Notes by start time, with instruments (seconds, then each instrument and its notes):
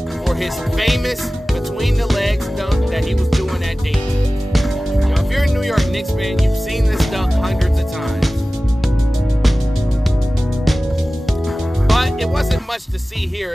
Already playing: analog synth bass E2, synth arpeggio sound B3, tine electric piano B3 E4 G#4, soft synth lead D#5
0.12 closed hi-hat
0.26 analog synth bass E2, synth arpeggio sound C#4, soft synth lead E5, kick, closed hi-hat
0.42 closed hi-hat
0.57 analog synth bass E3, synth arpeggio sound D#4, soft synth lead D#5, closed hi-hat
0.73 synth arpeggio sound E4, closed hi-hat
0.88 analog synth bass E2, kick, snare
1.03 synth arpeggio sound F#4, closed hi-hat
1.18 analog synth bass F#1, synth arpeggio sound E4, closed hi-hat
1.33 synth arpeggio sound B3, closed hi-hat
1.49 analog synth bass G#1, tine electric piano B3 F#4 G#4, synth arpeggio sound D#4, soft synth lead B4, kick, closed hi-hat
1.64 synth arpeggio sound C#4, closed hi-hat
1.79 analog synth bass G#1, synth arpeggio sound D#4, closed hi-hat
1.95 closed hi-hat
2.10 analog synth bass G#1, synth arpeggio sound F#4, soft synth lead C#5, kick, snare
2.26 closed hi-hat
2.41 analog synth bass G#1, synth arpeggio sound B3, closed hi-hat
2.57 closed hi-hat
2.71 analog synth bass A1, tine electric piano B3 C#4 A4, synth arpeggio sound C#4, soft synth lead B4, kick, closed hi-hat
2.87 closed hi-hat
3.02 analog synth bass A2, synth arpeggio sound D#4, closed hi-hat
3.18 synth arpeggio sound E4, closed hi-hat
3.33 analog synth bass D#2, kick, snare
3.48 synth arpeggio sound F#4, closed hi-hat
3.63 analog synth bass E1, synth arpeggio sound E4, closed hi-hat
3.79 synth arpeggio sound B3, closed hi-hat
3.94 analog synth bass G1, analog synth pad G3 B3 D4, tine electric piano B3 D4 G4, soft synth lead B4, kick, crash
4.10 closed hi-hat
4.25 analog synth bass G1, soft synth lead D5, closed hi-hat
4.40 closed hi-hat
4.55 analog synth bass G1, kick, snare
4.71 closed hi-hat
4.86 analog synth bass G1, closed hi-hat
5.01 closed hi-hat
5.16 analog synth bass G1, soft synth lead D5, kick, closed hi-hat
5.32 closed hi-hat
5.47 analog synth bass G2, closed hi-hat
5.63 closed hi-hat
5.78 analog synth bass B1, soft synth lead C#5, kick, snare
5.93 closed hi-hat
6.08 analog synth bass A1, analog synth pad E3 A3 C#4, tine electric piano C#4 E4 A4, closed hi-hat
6.24 closed hi-hat
6.39 soft synth lead E5, kick, closed hi-hat
6.54 closed hi-hat
6.69 analog synth bass A1, closed hi-hat
6.85 closed hi-hat
7.00 analog synth bass A1, soft synth lead F#5, kick, snare
7.16 closed hi-hat
7.31 analog synth bass A1, soft synth lead E5, closed hi-hat
7.46 closed hi-hat
7.61 analog synth bass A1, kick, closed hi-hat
7.77 closed hi-hat
7.92 analog synth bass A2, closed hi-hat
8.07 closed hi-hat
8.22 analog synth bass A1, kick, snare
8.38 closed hi-hat
8.53 analog synth bass A1, closed hi-hat
8.68 closed hi-hat
8.84 analog synth bass B1, analog synth pad D#3 B3, tine electric piano C#4 D#4 B4, soft synth lead B4, kick, closed hi-hat
8.99 closed hi-hat
9.14 analog synth bass B1, soft synth lead D#5, closed hi-hat
9.30 closed hi-hat
9.45 analog synth bass B1, kick, snare
9.60 closed hi-hat
9.76 analog synth bass B1, closed hi-hat
9.91 closed hi-hat
10.06 analog synth bass B1, soft synth lead D#5, kick, closed hi-hat
10.22 closed hi-hat
10.37 analog synth bass B2, tine electric piano C#4 D#4 B4, closed hi-hat
10.52 closed hi-hat
10.67 analog synth bass D#2, soft synth lead C#5, kick, snare
10.83 closed hi-hat
10.98 analog synth bass D#2, closed hi-hat
11.13 closed hi-hat
11.28 analog synth bass E2, analog synth pad E3 B3 F#4 G#4, tine electric piano E4 F#4 G#4, soft synth lead E5, kick, closed hi-hat
11.44 closed hi-hat
11.59 analog synth bass E2, closed hi-hat
11.74 closed hi-hat
11.90 analog synth bass E2, soft synth lead F#5, kick, snare
12.05 closed hi-hat
12.20 analog synth bass E2, soft synth lead E5, closed hi-hat
12.36 closed hi-hat
12.51 analog synth bass E2, kick, closed hi-hat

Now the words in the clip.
for his famous between the legs dunk that he was doing at Dayton. Know, if you're a New York Knicks fan, you've seen this dunk hundreds of times. But it wasn't much to see here.